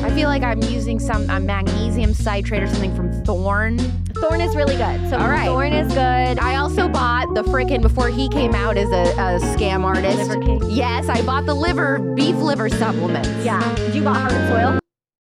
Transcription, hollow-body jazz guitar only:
0.09 0.41 F3 soft
0.09 0.41 G#3 medium
0.09 0.42 C#4 medium
1.66 1.99 F3 medium
1.66 1.99 G#3 medium
1.66 2.00 C#4 medium
2.56 3.22 F3 medium
2.56 3.22 G#3 medium
2.56 3.22 C#4 medium
5.19 5.34 D#3 soft
5.19 5.34 A3 soft
5.19 5.34 C4 medium
5.72 5.86 D#3 soft
5.72 5.86 A3 medium
5.72 5.87 C4 medium
6.78 6.92 D#3 medium
6.78 6.92 A#3 medium
6.78 6.92 C#4 medium
6.78 6.92 F#4 medium
8.36 8.50 G#3 medium
8.36 8.51 C#4 medium
8.36 8.51 F4 medium
9.42 9.55 D#3 medium
9.42 9.56 A#3 medium
9.42 9.56 C#4 medium
9.42 9.56 F#4 medium
9.94 10.08 D#3 medium
9.94 10.08 A#3 medium
9.94 10.08 C#4 medium
9.94 10.09 F#4 medium
12.19 12.52 D#3 medium
12.19 12.52 A3 medium
12.19 12.53 C4 medium
12.71 13.04 F#3 medium
12.71 13.04 A3 medium
12.71 13.05 D4 medium
13.08 13.54 F3 soft
13.08 13.54 G#3 medium
13.08 13.54 C#4 medium

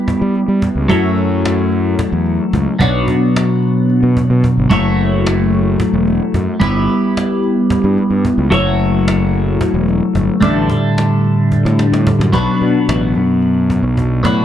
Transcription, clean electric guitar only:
0.00 0.87 G3 medium
0.00 0.88 B3 medium
0.00 0.88 E4 medium
0.00 0.89 G4 loud
0.88 2.80 F#3 medium
0.88 2.78 A3 medium
0.88 2.79 E4 medium
0.88 2.81 F#4 medium
0.88 2.82 C#5 medium
2.79 4.69 B2 medium
2.79 4.68 F#3 medium
2.79 4.69 B3 medium
2.79 4.70 D4 medium
2.79 4.70 F#4 loud
2.79 4.70 C#5 loud
4.70 6.59 F#3 medium
4.70 6.59 A3 medium
4.70 6.62 E4 medium
4.70 6.60 F#4 medium
4.70 6.61 C#5 medium
6.60 8.49 G3 medium
6.60 8.50 B3 medium
6.60 8.51 E4 medium
6.60 8.51 G4 medium
8.50 10.40 F#3 medium
8.50 10.41 A3 medium
8.50 10.41 E4 medium
8.50 10.42 F#4 loud
8.50 10.42 C#5 medium
10.41 12.31 A2 medium
10.41 12.32 D3 medium
10.41 12.32 G3 medium
10.41 12.32 D4 medium
10.41 12.32 E4 medium
10.41 12.33 A4 loud
12.32 14.23 B2 medium
12.32 14.24 F#3 medium
12.32 14.25 B3 loud
12.32 14.25 D4 medium
12.32 14.26 F#4 medium
14.23 14.44 B2 medium
14.23 14.44 F#3 medium
14.23 14.44 B3 medium
14.23 14.44 D4 medium
14.23 14.44 F#4 loud

